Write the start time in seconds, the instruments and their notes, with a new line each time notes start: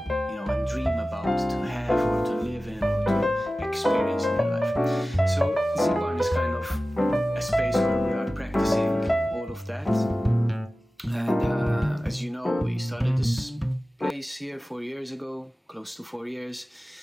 Already playing: grand piano G5
0.06 upright bass D2
0.10 grand piano C5
0.32 muted upright bass stroke
0.46 upright bass C2, grand piano D5
0.85 upright bass E2, grand piano E5
1.24 upright bass C2, grand piano G3 C4 D4 F4 F5
1.63 upright bass B1
1.88 grand piano A3 B3 D4 F4
2.02 upright bass A1
2.28 muted upright bass stroke
2.41 upright bass E1
2.81 upright bass G#1, grand piano D5
3.06 grand piano G3 B3 C4 E4 B4
3.20 upright bass A1, grand piano C5
3.45 grand piano E4, muted upright bass stroke
3.59 upright bass E2, grand piano G4
3.84 grand piano G#3 A#3 C#4 E4 B4
3.95 upright bass F#2, grand piano A4
4.00 grand piano A#4
4.23 grand piano C5
4.36 upright bass A#2, grand piano C#5
4.62 grand piano D5
4.75 upright bass B2, grand piano A3 C#4 D4 F#4
5.14 upright bass F#2
5.19 grand piano E5
5.41 grand piano C#5
5.53 upright bass E2, grand piano D5
5.78 grand piano G#3 B3 D4 E4 F4
5.91 upright bass F2
5.96 grand piano G#4
6.20 grand piano B4
6.31 upright bass E2
6.36 grand piano C5
6.70 upright bass D2
6.96 grand piano G3 B3 C4 D4
7.09 upright bass B1, grand piano D5
7.49 upright bass A1
7.53 grand piano E5
7.74 grand piano G3 B3 C4 E4
7.88 upright bass E1
8.13 muted upright bass stroke
8.27 upright bass G1
8.54 grand piano G3 A3 C#4 E4
8.66 upright bass A1
8.72 grand piano C#5
9.06 upright bass E2, grand piano E5
9.31 muted upright bass stroke
9.48 upright bass G2
9.85 upright bass A2, grand piano G3 A3 C4 E4 F4
10.10 upright bass G2
10.25 upright bass A#2
10.49 upright bass A2
11.04 upright bass A#2
11.28 grand piano G3 A#3 D4 D#4 F4
11.43 upright bass C3
11.66 upright bass A#2
11.82 upright bass D3
12.06 upright bass C3
12.45 grand piano F3 A#3 C4 D4 A4
12.61 upright bass A#2
13.00 upright bass C3
13.22 upright bass A#2
13.38 upright bass D3
13.61 upright bass C3
14.01 grand piano F#3 A#3 C4 D4 A4